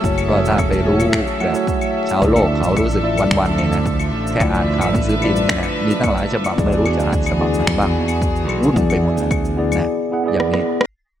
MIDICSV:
0, 0, Header, 1, 5, 480
1, 0, Start_track
1, 0, Tempo, 545455
1, 33, Time_signature, 4, 2, 24, 8
1, 9555, End_track
2, 0, Start_track
2, 0, Title_t, "Tine electric piano"
2, 0, Program_c, 0, 4
2, 0, Control_c, 0, 64, 127
2, 0, Note_on_c, 0, 57, 92
2, 0, Note_on_c, 0, 64, 78
2, 0, Note_on_c, 0, 66, 81
2, 0, Note_on_c, 0, 73, 94
2, 15, Note_off_c, 0, 57, 0
2, 15, Note_on_c, 0, 57, 89
2, 27, Note_off_c, 0, 64, 0
2, 27, Note_on_c, 0, 64, 79
2, 38, Note_off_c, 0, 66, 0
2, 38, Note_on_c, 0, 66, 84
2, 51, Note_off_c, 0, 73, 0
2, 51, Note_on_c, 0, 73, 100
2, 715, Note_off_c, 0, 57, 0
2, 721, Note_off_c, 0, 64, 0
2, 727, Note_off_c, 0, 66, 0
2, 733, Note_off_c, 0, 73, 0
2, 744, Note_on_c, 0, 57, 78
2, 749, Note_on_c, 0, 64, 72
2, 757, Note_on_c, 0, 66, 69
2, 762, Note_on_c, 0, 73, 82
2, 1205, Note_off_c, 0, 57, 0
2, 1207, Note_off_c, 0, 64, 0
2, 1211, Note_off_c, 0, 66, 0
2, 1214, Note_off_c, 0, 73, 0
2, 1222, Note_on_c, 0, 57, 76
2, 1230, Note_on_c, 0, 64, 71
2, 1235, Note_on_c, 0, 66, 66
2, 1241, Note_on_c, 0, 78, 86
2, 1319, Note_off_c, 0, 57, 0
2, 1323, Note_off_c, 0, 64, 0
2, 1325, Note_off_c, 0, 66, 0
2, 1328, Note_off_c, 0, 78, 0
2, 1335, Note_on_c, 0, 57, 91
2, 1347, Note_on_c, 0, 64, 85
2, 1360, Note_on_c, 0, 66, 85
2, 1372, Note_on_c, 0, 73, 102
2, 1915, Note_off_c, 0, 57, 0
2, 1921, Note_off_c, 0, 64, 0
2, 1927, Note_off_c, 0, 66, 0
2, 1934, Note_off_c, 0, 73, 0
2, 1935, Note_on_c, 0, 57, 82
2, 1948, Note_on_c, 0, 64, 75
2, 1959, Note_on_c, 0, 65, 73
2, 1963, Control_c, 0, 64, 0
2, 1973, Note_on_c, 0, 74, 89
2, 2116, Control_c, 0, 64, 127
2, 2635, Note_off_c, 0, 57, 0
2, 2642, Note_off_c, 0, 64, 0
2, 2647, Note_off_c, 0, 65, 0
2, 2654, Note_off_c, 0, 74, 0
2, 2664, Note_on_c, 0, 57, 89
2, 2670, Note_on_c, 0, 64, 80
2, 2676, Note_on_c, 0, 65, 83
2, 2682, Note_on_c, 0, 74, 96
2, 2775, Note_off_c, 0, 57, 0
2, 2778, Note_off_c, 0, 64, 0
2, 2781, Note_off_c, 0, 65, 0
2, 2784, Note_off_c, 0, 74, 0
2, 3856, Note_on_c, 0, 57, 90
2, 3868, Note_on_c, 0, 64, 80
2, 3880, Note_on_c, 0, 65, 80
2, 3893, Note_on_c, 0, 74, 99
2, 4555, Note_off_c, 0, 57, 0
2, 4562, Note_off_c, 0, 64, 0
2, 4567, Note_off_c, 0, 65, 0
2, 4574, Note_off_c, 0, 74, 0
2, 4576, Note_on_c, 0, 57, 84
2, 4589, Note_on_c, 0, 64, 78
2, 4602, Note_on_c, 0, 65, 79
2, 4613, Note_on_c, 0, 74, 95
2, 5755, Note_off_c, 0, 57, 0
2, 5762, Note_off_c, 0, 64, 0
2, 5769, Note_off_c, 0, 65, 0
2, 5773, Note_on_c, 0, 59, 84
2, 5774, Note_off_c, 0, 74, 0
2, 5785, Note_on_c, 0, 64, 76
2, 5798, Note_on_c, 0, 68, 77
2, 5806, Control_c, 0, 64, 0
2, 5811, Note_on_c, 0, 74, 96
2, 5971, Control_c, 0, 64, 127
2, 6474, Note_off_c, 0, 59, 0
2, 6480, Note_off_c, 0, 64, 0
2, 6487, Note_off_c, 0, 68, 0
2, 6493, Note_off_c, 0, 74, 0
2, 6504, Note_on_c, 0, 59, 91
2, 6510, Note_on_c, 0, 64, 79
2, 6516, Note_on_c, 0, 68, 87
2, 6522, Note_on_c, 0, 74, 96
2, 6615, Note_off_c, 0, 59, 0
2, 6618, Note_off_c, 0, 64, 0
2, 6621, Note_off_c, 0, 68, 0
2, 6624, Note_off_c, 0, 74, 0
2, 7691, Note_on_c, 0, 59, 89
2, 7705, Note_on_c, 0, 64, 80
2, 7716, Note_on_c, 0, 68, 83
2, 7728, Note_on_c, 0, 74, 96
2, 8393, Note_off_c, 0, 59, 0
2, 8400, Note_off_c, 0, 64, 0
2, 8405, Note_off_c, 0, 68, 0
2, 8412, Note_off_c, 0, 74, 0
2, 8419, Note_on_c, 0, 59, 81
2, 8425, Note_on_c, 0, 64, 82
2, 8432, Note_on_c, 0, 68, 74
2, 8438, Note_on_c, 0, 74, 97
2, 8882, Note_off_c, 0, 59, 0
2, 8885, Note_off_c, 0, 64, 0
2, 8888, Note_off_c, 0, 68, 0
2, 8892, Note_off_c, 0, 74, 0
2, 8899, Note_on_c, 0, 59, 78
2, 8906, Note_on_c, 0, 64, 76
2, 8913, Note_on_c, 0, 68, 74
2, 8918, Note_on_c, 0, 78, 91
2, 8997, Note_off_c, 0, 59, 0
2, 9001, Note_off_c, 0, 64, 0
2, 9004, Note_off_c, 0, 68, 0
2, 9007, Note_off_c, 0, 78, 0
2, 9010, Note_on_c, 0, 59, 98
2, 9024, Note_on_c, 0, 64, 83
2, 9036, Note_on_c, 0, 68, 84
2, 9048, Note_on_c, 0, 74, 105
2, 9555, Note_off_c, 0, 59, 0
2, 9555, Note_off_c, 0, 64, 0
2, 9555, Note_off_c, 0, 68, 0
2, 9555, Note_off_c, 0, 74, 0
2, 9555, End_track
3, 0, Start_track
3, 0, Title_t, "String section"
3, 0, Program_c, 1, 48
3, 0, Note_on_c, 1, 54, 76
3, 0, Note_on_c, 1, 61, 64
3, 0, Note_on_c, 1, 68, 67
3, 0, Note_on_c, 1, 69, 82
3, 0, Note_on_c, 1, 76, 69
3, 1917, Note_off_c, 1, 54, 0
3, 1917, Note_off_c, 1, 68, 0
3, 1918, Note_off_c, 1, 61, 0
3, 1918, Note_off_c, 1, 69, 0
3, 1950, Note_on_c, 1, 62, 73
3, 1952, Note_on_c, 1, 53, 68
3, 1952, Note_on_c, 1, 69, 85
3, 1953, Note_on_c, 1, 50, 77
3, 3853, Note_off_c, 1, 69, 0
3, 3875, Note_on_c, 1, 71, 86
3, 5757, Note_off_c, 1, 50, 0
3, 5757, Note_off_c, 1, 53, 0
3, 5757, Note_off_c, 1, 76, 0
3, 5775, Note_off_c, 1, 71, 0
3, 5793, Note_on_c, 1, 59, 67
3, 5793, Note_on_c, 1, 66, 68
3, 5793, Note_on_c, 1, 68, 86
3, 5794, Note_on_c, 1, 52, 81
3, 8636, Note_off_c, 1, 62, 0
3, 8644, Note_off_c, 1, 59, 0
3, 8644, Note_off_c, 1, 66, 0
3, 8644, Note_off_c, 1, 68, 0
3, 8645, Note_off_c, 1, 52, 0
3, 9555, End_track
4, 0, Start_track
4, 0, Title_t, "Fingered electric bass"
4, 0, Program_c, 2, 33
4, 33, Note_on_c, 2, 30, 87
4, 392, Note_off_c, 2, 30, 0
4, 392, Note_on_c, 2, 28, 77
4, 945, Note_off_c, 2, 28, 0
4, 1952, Note_on_c, 2, 38, 97
4, 2312, Note_off_c, 2, 38, 0
4, 2312, Note_on_c, 2, 33, 79
4, 2865, Note_off_c, 2, 33, 0
4, 2912, Note_on_c, 2, 38, 84
4, 3632, Note_off_c, 2, 38, 0
4, 3632, Note_on_c, 2, 33, 82
4, 3813, Note_off_c, 2, 33, 0
4, 3872, Note_on_c, 2, 38, 93
4, 4234, Note_off_c, 2, 38, 0
4, 4234, Note_on_c, 2, 33, 82
4, 4785, Note_off_c, 2, 33, 0
4, 5792, Note_on_c, 2, 40, 90
4, 6151, Note_off_c, 2, 40, 0
4, 6151, Note_on_c, 2, 38, 89
4, 6704, Note_off_c, 2, 38, 0
4, 6749, Note_on_c, 2, 40, 87
4, 7468, Note_off_c, 2, 40, 0
4, 7468, Note_on_c, 2, 35, 85
4, 7651, Note_off_c, 2, 35, 0
4, 7709, Note_on_c, 2, 40, 94
4, 8068, Note_off_c, 2, 40, 0
4, 8068, Note_on_c, 2, 38, 80
4, 8623, Note_off_c, 2, 38, 0
4, 9555, End_track
5, 0, Start_track
5, 0, Title_t, "Drums"
5, 33, Note_on_c, 9, 36, 95
5, 39, Note_on_c, 9, 82, 54
5, 121, Note_off_c, 9, 36, 0
5, 127, Note_off_c, 9, 82, 0
5, 156, Note_on_c, 9, 75, 75
5, 160, Note_on_c, 9, 82, 31
5, 244, Note_off_c, 9, 75, 0
5, 248, Note_off_c, 9, 82, 0
5, 400, Note_on_c, 9, 82, 60
5, 488, Note_off_c, 9, 82, 0
5, 513, Note_on_c, 9, 36, 102
5, 516, Note_on_c, 9, 75, 75
5, 520, Note_on_c, 9, 82, 52
5, 601, Note_off_c, 9, 36, 0
5, 604, Note_off_c, 9, 75, 0
5, 608, Note_off_c, 9, 82, 0
5, 640, Note_on_c, 9, 82, 33
5, 728, Note_off_c, 9, 82, 0
5, 877, Note_on_c, 9, 75, 74
5, 881, Note_on_c, 9, 82, 70
5, 965, Note_off_c, 9, 75, 0
5, 969, Note_off_c, 9, 82, 0
5, 993, Note_on_c, 9, 36, 105
5, 996, Note_on_c, 9, 26, 68
5, 1000, Note_on_c, 9, 82, 51
5, 1081, Note_off_c, 9, 36, 0
5, 1084, Note_off_c, 9, 26, 0
5, 1088, Note_off_c, 9, 82, 0
5, 1119, Note_on_c, 9, 82, 32
5, 1207, Note_off_c, 9, 82, 0
5, 1235, Note_on_c, 9, 75, 75
5, 1323, Note_off_c, 9, 75, 0
5, 1359, Note_on_c, 9, 82, 63
5, 1447, Note_off_c, 9, 82, 0
5, 1472, Note_on_c, 9, 36, 100
5, 1480, Note_on_c, 9, 82, 57
5, 1560, Note_off_c, 9, 36, 0
5, 1568, Note_off_c, 9, 82, 0
5, 1597, Note_on_c, 9, 75, 70
5, 1601, Note_on_c, 9, 82, 32
5, 1685, Note_off_c, 9, 75, 0
5, 1689, Note_off_c, 9, 82, 0
5, 1838, Note_on_c, 9, 82, 66
5, 1926, Note_off_c, 9, 82, 0
5, 1953, Note_on_c, 9, 36, 99
5, 1960, Note_on_c, 9, 82, 50
5, 2041, Note_off_c, 9, 36, 0
5, 2048, Note_off_c, 9, 82, 0
5, 2076, Note_on_c, 9, 75, 74
5, 2080, Note_on_c, 9, 82, 33
5, 2164, Note_off_c, 9, 75, 0
5, 2168, Note_off_c, 9, 82, 0
5, 2318, Note_on_c, 9, 82, 63
5, 2406, Note_off_c, 9, 82, 0
5, 2433, Note_on_c, 9, 36, 95
5, 2434, Note_on_c, 9, 75, 75
5, 2438, Note_on_c, 9, 82, 55
5, 2521, Note_off_c, 9, 36, 0
5, 2522, Note_off_c, 9, 75, 0
5, 2526, Note_off_c, 9, 82, 0
5, 2558, Note_on_c, 9, 82, 34
5, 2646, Note_off_c, 9, 82, 0
5, 2794, Note_on_c, 9, 75, 77
5, 2798, Note_on_c, 9, 82, 67
5, 2882, Note_off_c, 9, 75, 0
5, 2886, Note_off_c, 9, 82, 0
5, 2913, Note_on_c, 9, 36, 98
5, 2914, Note_on_c, 9, 26, 68
5, 2918, Note_on_c, 9, 82, 47
5, 3001, Note_off_c, 9, 36, 0
5, 3002, Note_off_c, 9, 26, 0
5, 3006, Note_off_c, 9, 82, 0
5, 3039, Note_on_c, 9, 82, 33
5, 3127, Note_off_c, 9, 82, 0
5, 3154, Note_on_c, 9, 75, 77
5, 3242, Note_off_c, 9, 75, 0
5, 3279, Note_on_c, 9, 82, 59
5, 3367, Note_off_c, 9, 82, 0
5, 3393, Note_on_c, 9, 36, 96
5, 3398, Note_on_c, 9, 82, 52
5, 3481, Note_off_c, 9, 36, 0
5, 3486, Note_off_c, 9, 82, 0
5, 3516, Note_on_c, 9, 75, 69
5, 3519, Note_on_c, 9, 82, 31
5, 3604, Note_off_c, 9, 75, 0
5, 3607, Note_off_c, 9, 82, 0
5, 3758, Note_on_c, 9, 82, 65
5, 3846, Note_off_c, 9, 82, 0
5, 3873, Note_on_c, 9, 36, 98
5, 3874, Note_on_c, 9, 75, 79
5, 3878, Note_on_c, 9, 82, 54
5, 3961, Note_off_c, 9, 36, 0
5, 3962, Note_off_c, 9, 75, 0
5, 3966, Note_off_c, 9, 82, 0
5, 3999, Note_on_c, 9, 82, 31
5, 4087, Note_off_c, 9, 82, 0
5, 4234, Note_on_c, 9, 75, 74
5, 4238, Note_on_c, 9, 82, 64
5, 4322, Note_off_c, 9, 75, 0
5, 4326, Note_off_c, 9, 82, 0
5, 4353, Note_on_c, 9, 36, 93
5, 4357, Note_on_c, 9, 82, 53
5, 4441, Note_off_c, 9, 36, 0
5, 4445, Note_off_c, 9, 82, 0
5, 4479, Note_on_c, 9, 82, 31
5, 4567, Note_off_c, 9, 82, 0
5, 4594, Note_on_c, 9, 75, 79
5, 4682, Note_off_c, 9, 75, 0
5, 4718, Note_on_c, 9, 82, 63
5, 4806, Note_off_c, 9, 82, 0
5, 4833, Note_on_c, 9, 26, 66
5, 4833, Note_on_c, 9, 36, 99
5, 4837, Note_on_c, 9, 82, 50
5, 4921, Note_off_c, 9, 26, 0
5, 4921, Note_off_c, 9, 36, 0
5, 4925, Note_off_c, 9, 82, 0
5, 4953, Note_on_c, 9, 75, 74
5, 4957, Note_on_c, 9, 82, 32
5, 5041, Note_off_c, 9, 75, 0
5, 5045, Note_off_c, 9, 82, 0
5, 5197, Note_on_c, 9, 82, 62
5, 5285, Note_off_c, 9, 82, 0
5, 5311, Note_on_c, 9, 75, 82
5, 5312, Note_on_c, 9, 36, 96
5, 5315, Note_on_c, 9, 82, 48
5, 5399, Note_off_c, 9, 75, 0
5, 5400, Note_off_c, 9, 36, 0
5, 5403, Note_off_c, 9, 82, 0
5, 5435, Note_on_c, 9, 82, 28
5, 5523, Note_off_c, 9, 82, 0
5, 5670, Note_on_c, 9, 75, 76
5, 5674, Note_on_c, 9, 82, 58
5, 5758, Note_off_c, 9, 75, 0
5, 5762, Note_off_c, 9, 82, 0
5, 5792, Note_on_c, 9, 36, 90
5, 5796, Note_on_c, 9, 82, 49
5, 5880, Note_off_c, 9, 36, 0
5, 5884, Note_off_c, 9, 82, 0
5, 5915, Note_on_c, 9, 82, 31
5, 6003, Note_off_c, 9, 82, 0
5, 6033, Note_on_c, 9, 75, 82
5, 6121, Note_off_c, 9, 75, 0
5, 6157, Note_on_c, 9, 82, 60
5, 6245, Note_off_c, 9, 82, 0
5, 6271, Note_on_c, 9, 36, 87
5, 6276, Note_on_c, 9, 82, 53
5, 6359, Note_off_c, 9, 36, 0
5, 6364, Note_off_c, 9, 82, 0
5, 6391, Note_on_c, 9, 75, 84
5, 6395, Note_on_c, 9, 82, 31
5, 6479, Note_off_c, 9, 75, 0
5, 6483, Note_off_c, 9, 82, 0
5, 6635, Note_on_c, 9, 82, 65
5, 6723, Note_off_c, 9, 82, 0
5, 6750, Note_on_c, 9, 36, 103
5, 6753, Note_on_c, 9, 26, 72
5, 6753, Note_on_c, 9, 75, 72
5, 6756, Note_on_c, 9, 82, 49
5, 6838, Note_off_c, 9, 36, 0
5, 6841, Note_off_c, 9, 26, 0
5, 6841, Note_off_c, 9, 75, 0
5, 6844, Note_off_c, 9, 82, 0
5, 6876, Note_on_c, 9, 82, 31
5, 6964, Note_off_c, 9, 82, 0
5, 7111, Note_on_c, 9, 75, 77
5, 7115, Note_on_c, 9, 82, 59
5, 7199, Note_off_c, 9, 75, 0
5, 7203, Note_off_c, 9, 82, 0
5, 7230, Note_on_c, 9, 36, 95
5, 7237, Note_on_c, 9, 82, 52
5, 7318, Note_off_c, 9, 36, 0
5, 7325, Note_off_c, 9, 82, 0
5, 7356, Note_on_c, 9, 82, 28
5, 7444, Note_off_c, 9, 82, 0
5, 7471, Note_on_c, 9, 75, 76
5, 7559, Note_off_c, 9, 75, 0
5, 7595, Note_on_c, 9, 82, 61
5, 7683, Note_off_c, 9, 82, 0
5, 7710, Note_on_c, 9, 36, 99
5, 7716, Note_on_c, 9, 82, 50
5, 7798, Note_off_c, 9, 36, 0
5, 7804, Note_off_c, 9, 82, 0
5, 7831, Note_on_c, 9, 75, 82
5, 7835, Note_on_c, 9, 82, 33
5, 7919, Note_off_c, 9, 75, 0
5, 7923, Note_off_c, 9, 82, 0
5, 8075, Note_on_c, 9, 82, 64
5, 8163, Note_off_c, 9, 82, 0
5, 8190, Note_on_c, 9, 36, 102
5, 8191, Note_on_c, 9, 75, 76
5, 8195, Note_on_c, 9, 82, 53
5, 8278, Note_off_c, 9, 36, 0
5, 8279, Note_off_c, 9, 75, 0
5, 8283, Note_off_c, 9, 82, 0
5, 8316, Note_on_c, 9, 82, 32
5, 8404, Note_off_c, 9, 82, 0
5, 8552, Note_on_c, 9, 75, 83
5, 8555, Note_on_c, 9, 82, 65
5, 8640, Note_off_c, 9, 75, 0
5, 8643, Note_off_c, 9, 82, 0
5, 9151, Note_on_c, 9, 37, 58
5, 9239, Note_off_c, 9, 37, 0
5, 9271, Note_on_c, 9, 37, 55
5, 9359, Note_off_c, 9, 37, 0
5, 9511, Note_on_c, 9, 37, 81
5, 9555, Note_off_c, 9, 37, 0
5, 9555, End_track
0, 0, End_of_file